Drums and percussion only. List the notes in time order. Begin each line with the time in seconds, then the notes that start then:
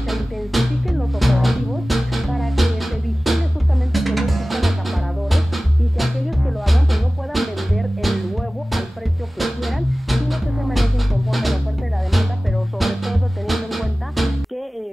0.08 snare
0.20 brush sweep, kick
0.53 snare, hi-hat pedal
0.87 brush sweep, kick
1.21 snare, hi-hat pedal
1.43 snare
1.55 brush sweep, kick
1.90 snare, hi-hat pedal
2.11 snare
2.24 brush sweep, kick
2.58 snare, hi-hat pedal
2.80 snare
2.92 brush sweep, kick
3.26 snare, hi-hat pedal
3.60 brush sweep, kick
3.94 hi-hat pedal, high tom
4.06 high tom
4.17 high tom
4.28 brush sweep, kick, crash
4.50 snare
4.62 snare, hi-hat pedal
4.84 snare
4.96 brush sweep, kick
5.31 snare, hi-hat pedal
5.52 snare
5.64 brush sweep, kick
5.99 snare, hi-hat pedal
6.33 brush sweep, kick
6.67 snare, hi-hat pedal
6.89 snare
7.01 brush sweep, kick
7.35 snare, hi-hat pedal
7.56 snare
7.69 brush sweep, kick
8.03 snare, hi-hat pedal
8.37 brush sweep, kick
8.71 snare, hi-hat pedal
9.05 brush sweep, kick
9.40 snare, hi-hat pedal
9.61 snare
9.73 brush sweep, kick
10.08 snare, hi-hat pedal
10.30 snare
10.42 brush sweep, kick
10.76 snare, hi-hat pedal
10.98 snare
11.10 brush sweep, kick
11.32 snare
11.44 snare, hi-hat pedal
11.78 brush sweep, kick
12.12 snare, hi-hat pedal
12.46 brush sweep, kick
12.81 snare, hi-hat pedal
13.02 snare
13.14 brush sweep, kick
13.49 snare, hi-hat pedal
13.71 snare
13.82 brush sweep, kick
14.16 snare, hi-hat pedal